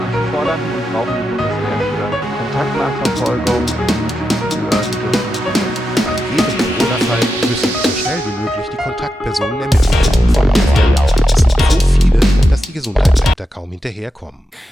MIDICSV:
0, 0, Header, 1, 9, 480
1, 0, Start_track
1, 0, Key_signature, -6, "minor"
1, 0, Tempo, 416667
1, 1596, Time_signature, 4, 2, 24, 8
1, 15361, End_track
2, 0, Start_track
2, 0, Title_t, "Grand piano"
2, 0, Program_c, 0, 0
2, 39, Note_on_c, 0, 66, 62
2, 103, Note_off_c, 0, 66, 0
2, 154, Note_on_c, 0, 70, 93
2, 224, Note_off_c, 0, 70, 0
2, 279, Note_on_c, 0, 66, 60
2, 343, Note_off_c, 0, 66, 0
2, 395, Note_on_c, 0, 66, 58
2, 464, Note_off_c, 0, 66, 0
2, 519, Note_on_c, 0, 73, 94
2, 583, Note_off_c, 0, 73, 0
2, 635, Note_on_c, 0, 66, 61
2, 704, Note_off_c, 0, 66, 0
2, 760, Note_on_c, 0, 66, 64
2, 824, Note_off_c, 0, 66, 0
2, 999, Note_on_c, 0, 66, 59
2, 1063, Note_off_c, 0, 66, 0
2, 1115, Note_on_c, 0, 66, 58
2, 1184, Note_off_c, 0, 66, 0
2, 1239, Note_on_c, 0, 75, 88
2, 1303, Note_off_c, 0, 75, 0
2, 1355, Note_on_c, 0, 66, 65
2, 1424, Note_off_c, 0, 66, 0
2, 1480, Note_on_c, 0, 66, 62
2, 1544, Note_off_c, 0, 66, 0
2, 1595, Note_on_c, 0, 75, 95
2, 1664, Note_off_c, 0, 75, 0
2, 1721, Note_on_c, 0, 68, 59
2, 1784, Note_off_c, 0, 68, 0
2, 1836, Note_on_c, 0, 68, 59
2, 1904, Note_off_c, 0, 68, 0
2, 1960, Note_on_c, 0, 68, 66
2, 2024, Note_off_c, 0, 68, 0
2, 2075, Note_on_c, 0, 71, 92
2, 2144, Note_off_c, 0, 71, 0
2, 2200, Note_on_c, 0, 68, 61
2, 2264, Note_off_c, 0, 68, 0
2, 2316, Note_on_c, 0, 68, 60
2, 2384, Note_off_c, 0, 68, 0
2, 2441, Note_on_c, 0, 73, 92
2, 2504, Note_off_c, 0, 73, 0
2, 2556, Note_on_c, 0, 68, 61
2, 2625, Note_off_c, 0, 68, 0
2, 2680, Note_on_c, 0, 68, 63
2, 2744, Note_off_c, 0, 68, 0
2, 2920, Note_on_c, 0, 68, 59
2, 2984, Note_off_c, 0, 68, 0
2, 3036, Note_on_c, 0, 68, 62
2, 3105, Note_off_c, 0, 68, 0
2, 3160, Note_on_c, 0, 70, 88
2, 3224, Note_off_c, 0, 70, 0
2, 3277, Note_on_c, 0, 68, 62
2, 3345, Note_off_c, 0, 68, 0
2, 3400, Note_on_c, 0, 68, 62
2, 3464, Note_off_c, 0, 68, 0
2, 3515, Note_on_c, 0, 70, 90
2, 3584, Note_off_c, 0, 70, 0
2, 3640, Note_on_c, 0, 63, 61
2, 3704, Note_off_c, 0, 63, 0
2, 3756, Note_on_c, 0, 63, 62
2, 3825, Note_off_c, 0, 63, 0
2, 3880, Note_on_c, 0, 63, 63
2, 3944, Note_off_c, 0, 63, 0
2, 3995, Note_on_c, 0, 66, 96
2, 4064, Note_off_c, 0, 66, 0
2, 4120, Note_on_c, 0, 63, 63
2, 4184, Note_off_c, 0, 63, 0
2, 4236, Note_on_c, 0, 63, 58
2, 4304, Note_off_c, 0, 63, 0
2, 4360, Note_on_c, 0, 68, 88
2, 4424, Note_off_c, 0, 68, 0
2, 4476, Note_on_c, 0, 63, 62
2, 4544, Note_off_c, 0, 63, 0
2, 4601, Note_on_c, 0, 63, 62
2, 4664, Note_off_c, 0, 63, 0
2, 4840, Note_on_c, 0, 63, 59
2, 4904, Note_off_c, 0, 63, 0
2, 4956, Note_on_c, 0, 63, 59
2, 5025, Note_off_c, 0, 63, 0
2, 5080, Note_on_c, 0, 70, 89
2, 5144, Note_off_c, 0, 70, 0
2, 5195, Note_on_c, 0, 63, 63
2, 5264, Note_off_c, 0, 63, 0
2, 5319, Note_on_c, 0, 63, 61
2, 5383, Note_off_c, 0, 63, 0
2, 5435, Note_on_c, 0, 75, 97
2, 5504, Note_off_c, 0, 75, 0
2, 5559, Note_on_c, 0, 66, 62
2, 5623, Note_off_c, 0, 66, 0
2, 5675, Note_on_c, 0, 66, 64
2, 5744, Note_off_c, 0, 66, 0
2, 5799, Note_on_c, 0, 66, 67
2, 5863, Note_off_c, 0, 66, 0
2, 5915, Note_on_c, 0, 71, 94
2, 5984, Note_off_c, 0, 71, 0
2, 6040, Note_on_c, 0, 66, 63
2, 6104, Note_off_c, 0, 66, 0
2, 6155, Note_on_c, 0, 66, 56
2, 6224, Note_off_c, 0, 66, 0
2, 6280, Note_on_c, 0, 73, 90
2, 6344, Note_off_c, 0, 73, 0
2, 6395, Note_on_c, 0, 66, 64
2, 6464, Note_off_c, 0, 66, 0
2, 6520, Note_on_c, 0, 66, 65
2, 6584, Note_off_c, 0, 66, 0
2, 6759, Note_on_c, 0, 66, 62
2, 6823, Note_off_c, 0, 66, 0
2, 6875, Note_on_c, 0, 66, 60
2, 6944, Note_off_c, 0, 66, 0
2, 7000, Note_on_c, 0, 75, 96
2, 7064, Note_off_c, 0, 75, 0
2, 7115, Note_on_c, 0, 66, 65
2, 7184, Note_off_c, 0, 66, 0
2, 7240, Note_on_c, 0, 66, 61
2, 7304, Note_off_c, 0, 66, 0
2, 7356, Note_on_c, 0, 75, 97
2, 7424, Note_off_c, 0, 75, 0
2, 7480, Note_on_c, 0, 66, 61
2, 7544, Note_off_c, 0, 66, 0
2, 7595, Note_on_c, 0, 66, 64
2, 7664, Note_off_c, 0, 66, 0
2, 7721, Note_on_c, 0, 66, 66
2, 7784, Note_off_c, 0, 66, 0
2, 7836, Note_on_c, 0, 70, 94
2, 7904, Note_off_c, 0, 70, 0
2, 7961, Note_on_c, 0, 66, 64
2, 8024, Note_off_c, 0, 66, 0
2, 8076, Note_on_c, 0, 66, 59
2, 8145, Note_off_c, 0, 66, 0
2, 8200, Note_on_c, 0, 73, 92
2, 8264, Note_off_c, 0, 73, 0
2, 8315, Note_on_c, 0, 66, 66
2, 8384, Note_off_c, 0, 66, 0
2, 8439, Note_on_c, 0, 66, 66
2, 8503, Note_off_c, 0, 66, 0
2, 8680, Note_on_c, 0, 66, 64
2, 8744, Note_off_c, 0, 66, 0
2, 8796, Note_on_c, 0, 66, 62
2, 8865, Note_off_c, 0, 66, 0
2, 8919, Note_on_c, 0, 75, 92
2, 8984, Note_off_c, 0, 75, 0
2, 9036, Note_on_c, 0, 66, 67
2, 9104, Note_off_c, 0, 66, 0
2, 9160, Note_on_c, 0, 66, 62
2, 9224, Note_off_c, 0, 66, 0
2, 9276, Note_on_c, 0, 78, 97
2, 9344, Note_off_c, 0, 78, 0
2, 9400, Note_on_c, 0, 68, 63
2, 9464, Note_off_c, 0, 68, 0
2, 9515, Note_on_c, 0, 68, 66
2, 9584, Note_off_c, 0, 68, 0
2, 9639, Note_on_c, 0, 68, 64
2, 9703, Note_off_c, 0, 68, 0
2, 9754, Note_on_c, 0, 75, 97
2, 9824, Note_off_c, 0, 75, 0
2, 9879, Note_on_c, 0, 68, 65
2, 9943, Note_off_c, 0, 68, 0
2, 9996, Note_on_c, 0, 68, 61
2, 10064, Note_off_c, 0, 68, 0
2, 10120, Note_on_c, 0, 77, 93
2, 10184, Note_off_c, 0, 77, 0
2, 10235, Note_on_c, 0, 68, 67
2, 10304, Note_off_c, 0, 68, 0
2, 10360, Note_on_c, 0, 68, 68
2, 10424, Note_off_c, 0, 68, 0
2, 10600, Note_on_c, 0, 68, 65
2, 10664, Note_off_c, 0, 68, 0
2, 10716, Note_on_c, 0, 68, 62
2, 10784, Note_off_c, 0, 68, 0
2, 10840, Note_on_c, 0, 73, 95
2, 10904, Note_off_c, 0, 73, 0
2, 10955, Note_on_c, 0, 68, 66
2, 11024, Note_off_c, 0, 68, 0
2, 11080, Note_on_c, 0, 68, 65
2, 11144, Note_off_c, 0, 68, 0
2, 15361, End_track
3, 0, Start_track
3, 0, Title_t, "Distorted electric guitar"
3, 0, Program_c, 1, 30
3, 11432, Note_on_c, 1, 70, 103
3, 11439, Note_on_c, 1, 66, 73
3, 11442, Note_on_c, 1, 63, 69
3, 11519, Note_off_c, 1, 63, 0
3, 11519, Note_off_c, 1, 66, 0
3, 11519, Note_off_c, 1, 70, 0
3, 12392, Note_on_c, 1, 70, 92
3, 12398, Note_on_c, 1, 66, 79
3, 12404, Note_on_c, 1, 63, 73
3, 12479, Note_off_c, 1, 63, 0
3, 12479, Note_off_c, 1, 66, 0
3, 12479, Note_off_c, 1, 70, 0
3, 13353, Note_on_c, 1, 70, 96
3, 13357, Note_on_c, 1, 66, 73
3, 13364, Note_on_c, 1, 63, 79
3, 13439, Note_off_c, 1, 63, 0
3, 13439, Note_off_c, 1, 66, 0
3, 13439, Note_off_c, 1, 70, 0
3, 15273, Note_on_c, 1, 70, 110
3, 15277, Note_on_c, 1, 66, 73
3, 15282, Note_on_c, 1, 63, 79
3, 15359, Note_off_c, 1, 63, 0
3, 15359, Note_off_c, 1, 66, 0
3, 15359, Note_off_c, 1, 70, 0
3, 15361, End_track
4, 0, Start_track
4, 0, Title_t, "Supersaw synth"
4, 0, Program_c, 2, 81
4, 0, Note_on_c, 2, 46, 81
4, 0, Note_on_c, 2, 54, 87
4, 0, Note_on_c, 2, 61, 88
4, 1550, Note_off_c, 2, 54, 0
4, 1577, Note_off_c, 2, 46, 0
4, 1577, Note_off_c, 2, 61, 0
4, 1595, Note_on_c, 2, 44, 76
4, 1595, Note_on_c, 2, 51, 70
4, 1595, Note_on_c, 2, 59, 80
4, 2546, Note_off_c, 2, 44, 0
4, 2546, Note_off_c, 2, 51, 0
4, 2546, Note_off_c, 2, 59, 0
4, 2556, Note_on_c, 2, 49, 79
4, 2556, Note_on_c, 2, 56, 70
4, 2556, Note_on_c, 2, 66, 83
4, 3506, Note_off_c, 2, 49, 0
4, 3506, Note_off_c, 2, 56, 0
4, 3506, Note_off_c, 2, 66, 0
4, 3516, Note_on_c, 2, 54, 87
4, 3517, Note_on_c, 2, 39, 80
4, 3517, Note_on_c, 2, 46, 73
4, 5417, Note_off_c, 2, 39, 0
4, 5417, Note_off_c, 2, 46, 0
4, 5417, Note_off_c, 2, 54, 0
4, 5436, Note_on_c, 2, 47, 84
4, 5436, Note_on_c, 2, 54, 73
4, 5436, Note_on_c, 2, 63, 90
4, 7337, Note_off_c, 2, 47, 0
4, 7337, Note_off_c, 2, 63, 0
4, 7355, Note_on_c, 2, 46, 82
4, 7355, Note_on_c, 2, 61, 94
4, 9237, Note_off_c, 2, 54, 0
4, 9256, Note_off_c, 2, 46, 0
4, 9256, Note_off_c, 2, 61, 0
4, 15361, End_track
5, 0, Start_track
5, 0, Title_t, "Wobble bass"
5, 0, Program_c, 3, 39
5, 11676, Note_on_c, 3, 34, 93
5, 11897, Note_off_c, 3, 34, 0
5, 13480, Note_on_c, 3, 29, 102
5, 13940, Note_off_c, 3, 29, 0
5, 13960, Note_on_c, 3, 27, 94
5, 14057, Note_off_c, 3, 27, 0
5, 14076, Note_on_c, 3, 30, 101
5, 14421, Note_off_c, 3, 30, 0
5, 15361, End_track
6, 0, Start_track
6, 0, Title_t, "Wobble bass"
6, 0, Program_c, 4, 39
6, 11195, Note_on_c, 4, 27, 96
6, 11657, Note_off_c, 4, 27, 0
6, 11916, Note_on_c, 4, 30, 94
6, 12261, Note_off_c, 4, 30, 0
6, 12280, Note_on_c, 4, 37, 99
6, 12740, Note_off_c, 4, 37, 0
6, 12761, Note_on_c, 4, 27, 92
6, 13256, Note_off_c, 4, 27, 0
6, 13256, Note_on_c, 4, 26, 92
6, 13461, Note_off_c, 4, 26, 0
6, 14920, Note_on_c, 4, 30, 105
6, 15017, Note_off_c, 4, 30, 0
6, 15035, Note_on_c, 4, 27, 100
6, 15361, Note_off_c, 4, 27, 0
6, 15361, End_track
7, 0, Start_track
7, 0, Title_t, "Impact"
7, 0, Program_c, 5, 103
7, 11196, Note_on_c, 5, 60, 78
7, 13116, Note_off_c, 5, 60, 0
7, 15361, End_track
8, 0, Start_track
8, 0, Title_t, "Riser"
8, 0, Program_c, 6, 103
8, 3516, Note_on_c, 6, 60, 77
8, 9276, Note_off_c, 6, 60, 0
8, 15361, End_track
9, 0, Start_track
9, 0, Title_t, "Drums"
9, 3516, Note_on_c, 9, 38, 48
9, 3516, Note_on_c, 9, 42, 81
9, 3631, Note_off_c, 9, 38, 0
9, 3631, Note_off_c, 9, 42, 0
9, 3640, Note_on_c, 9, 82, 51
9, 3756, Note_off_c, 9, 82, 0
9, 3756, Note_on_c, 9, 42, 55
9, 3871, Note_off_c, 9, 42, 0
9, 3996, Note_on_c, 9, 38, 50
9, 3996, Note_on_c, 9, 42, 82
9, 4111, Note_off_c, 9, 38, 0
9, 4111, Note_off_c, 9, 42, 0
9, 4236, Note_on_c, 9, 42, 56
9, 4236, Note_on_c, 9, 82, 53
9, 4351, Note_off_c, 9, 42, 0
9, 4351, Note_off_c, 9, 82, 0
9, 4476, Note_on_c, 9, 38, 52
9, 4476, Note_on_c, 9, 42, 88
9, 4591, Note_off_c, 9, 38, 0
9, 4591, Note_off_c, 9, 42, 0
9, 4716, Note_on_c, 9, 42, 54
9, 4831, Note_off_c, 9, 42, 0
9, 4955, Note_on_c, 9, 38, 55
9, 4955, Note_on_c, 9, 42, 81
9, 5071, Note_off_c, 9, 38, 0
9, 5071, Note_off_c, 9, 42, 0
9, 5195, Note_on_c, 9, 42, 54
9, 5195, Note_on_c, 9, 82, 52
9, 5310, Note_off_c, 9, 42, 0
9, 5310, Note_off_c, 9, 82, 0
9, 5435, Note_on_c, 9, 38, 59
9, 5435, Note_on_c, 9, 42, 84
9, 5550, Note_off_c, 9, 38, 0
9, 5550, Note_off_c, 9, 42, 0
9, 5560, Note_on_c, 9, 82, 52
9, 5675, Note_off_c, 9, 82, 0
9, 5675, Note_on_c, 9, 42, 56
9, 5790, Note_off_c, 9, 42, 0
9, 5915, Note_on_c, 9, 38, 66
9, 5915, Note_on_c, 9, 42, 82
9, 6031, Note_off_c, 9, 38, 0
9, 6031, Note_off_c, 9, 42, 0
9, 6155, Note_on_c, 9, 42, 54
9, 6155, Note_on_c, 9, 82, 52
9, 6271, Note_off_c, 9, 42, 0
9, 6271, Note_off_c, 9, 82, 0
9, 6395, Note_on_c, 9, 38, 71
9, 6395, Note_on_c, 9, 42, 84
9, 6510, Note_off_c, 9, 38, 0
9, 6510, Note_off_c, 9, 42, 0
9, 6635, Note_on_c, 9, 42, 55
9, 6750, Note_off_c, 9, 42, 0
9, 6875, Note_on_c, 9, 38, 70
9, 6875, Note_on_c, 9, 42, 83
9, 6990, Note_off_c, 9, 38, 0
9, 6990, Note_off_c, 9, 42, 0
9, 7115, Note_on_c, 9, 42, 56
9, 7230, Note_off_c, 9, 42, 0
9, 7355, Note_on_c, 9, 38, 72
9, 7355, Note_on_c, 9, 42, 80
9, 7470, Note_off_c, 9, 38, 0
9, 7470, Note_off_c, 9, 42, 0
9, 7479, Note_on_c, 9, 82, 50
9, 7595, Note_off_c, 9, 82, 0
9, 7595, Note_on_c, 9, 38, 77
9, 7595, Note_on_c, 9, 42, 55
9, 7710, Note_off_c, 9, 38, 0
9, 7710, Note_off_c, 9, 42, 0
9, 7835, Note_on_c, 9, 38, 80
9, 7835, Note_on_c, 9, 42, 81
9, 7950, Note_off_c, 9, 38, 0
9, 7950, Note_off_c, 9, 42, 0
9, 8075, Note_on_c, 9, 38, 80
9, 8075, Note_on_c, 9, 42, 54
9, 8075, Note_on_c, 9, 82, 50
9, 8190, Note_off_c, 9, 38, 0
9, 8190, Note_off_c, 9, 42, 0
9, 8190, Note_off_c, 9, 82, 0
9, 8315, Note_on_c, 9, 38, 89
9, 8315, Note_on_c, 9, 42, 88
9, 8430, Note_off_c, 9, 38, 0
9, 8430, Note_off_c, 9, 42, 0
9, 8555, Note_on_c, 9, 38, 86
9, 8555, Note_on_c, 9, 42, 58
9, 8671, Note_off_c, 9, 38, 0
9, 8671, Note_off_c, 9, 42, 0
9, 8795, Note_on_c, 9, 38, 90
9, 8795, Note_on_c, 9, 42, 82
9, 8910, Note_off_c, 9, 38, 0
9, 8910, Note_off_c, 9, 42, 0
9, 9035, Note_on_c, 9, 38, 94
9, 9035, Note_on_c, 9, 42, 56
9, 9035, Note_on_c, 9, 82, 52
9, 9150, Note_off_c, 9, 38, 0
9, 9150, Note_off_c, 9, 42, 0
9, 9150, Note_off_c, 9, 82, 0
9, 11195, Note_on_c, 9, 36, 117
9, 11195, Note_on_c, 9, 42, 86
9, 11195, Note_on_c, 9, 49, 109
9, 11310, Note_off_c, 9, 36, 0
9, 11310, Note_off_c, 9, 42, 0
9, 11310, Note_off_c, 9, 49, 0
9, 11320, Note_on_c, 9, 82, 56
9, 11435, Note_off_c, 9, 82, 0
9, 11435, Note_on_c, 9, 36, 64
9, 11435, Note_on_c, 9, 42, 58
9, 11550, Note_off_c, 9, 36, 0
9, 11551, Note_off_c, 9, 42, 0
9, 11560, Note_on_c, 9, 82, 88
9, 11675, Note_off_c, 9, 82, 0
9, 11676, Note_on_c, 9, 42, 86
9, 11791, Note_off_c, 9, 42, 0
9, 11916, Note_on_c, 9, 42, 55
9, 12031, Note_off_c, 9, 42, 0
9, 12156, Note_on_c, 9, 38, 123
9, 12156, Note_on_c, 9, 42, 87
9, 12271, Note_off_c, 9, 38, 0
9, 12271, Note_off_c, 9, 42, 0
9, 12395, Note_on_c, 9, 36, 115
9, 12396, Note_on_c, 9, 42, 55
9, 12510, Note_off_c, 9, 36, 0
9, 12511, Note_off_c, 9, 42, 0
9, 12635, Note_on_c, 9, 42, 82
9, 12751, Note_off_c, 9, 42, 0
9, 12760, Note_on_c, 9, 82, 53
9, 12875, Note_off_c, 9, 82, 0
9, 12876, Note_on_c, 9, 42, 58
9, 12991, Note_off_c, 9, 42, 0
9, 13000, Note_on_c, 9, 82, 82
9, 13115, Note_off_c, 9, 82, 0
9, 13115, Note_on_c, 9, 36, 119
9, 13116, Note_on_c, 9, 42, 87
9, 13230, Note_off_c, 9, 36, 0
9, 13231, Note_off_c, 9, 42, 0
9, 13241, Note_on_c, 9, 82, 53
9, 13355, Note_on_c, 9, 36, 68
9, 13356, Note_off_c, 9, 82, 0
9, 13356, Note_on_c, 9, 42, 58
9, 13470, Note_off_c, 9, 36, 0
9, 13471, Note_off_c, 9, 42, 0
9, 13480, Note_on_c, 9, 82, 86
9, 13596, Note_off_c, 9, 82, 0
9, 13596, Note_on_c, 9, 42, 84
9, 13711, Note_off_c, 9, 42, 0
9, 13836, Note_on_c, 9, 42, 56
9, 13951, Note_off_c, 9, 42, 0
9, 14076, Note_on_c, 9, 38, 127
9, 14076, Note_on_c, 9, 42, 90
9, 14191, Note_off_c, 9, 38, 0
9, 14191, Note_off_c, 9, 42, 0
9, 14315, Note_on_c, 9, 36, 112
9, 14315, Note_on_c, 9, 42, 58
9, 14431, Note_off_c, 9, 36, 0
9, 14431, Note_off_c, 9, 42, 0
9, 14556, Note_on_c, 9, 42, 81
9, 14671, Note_off_c, 9, 42, 0
9, 14796, Note_on_c, 9, 42, 59
9, 14911, Note_off_c, 9, 42, 0
9, 15035, Note_on_c, 9, 36, 122
9, 15036, Note_on_c, 9, 42, 87
9, 15151, Note_off_c, 9, 36, 0
9, 15151, Note_off_c, 9, 42, 0
9, 15160, Note_on_c, 9, 82, 54
9, 15275, Note_off_c, 9, 82, 0
9, 15275, Note_on_c, 9, 42, 58
9, 15276, Note_on_c, 9, 36, 68
9, 15361, Note_off_c, 9, 36, 0
9, 15361, Note_off_c, 9, 42, 0
9, 15361, End_track
0, 0, End_of_file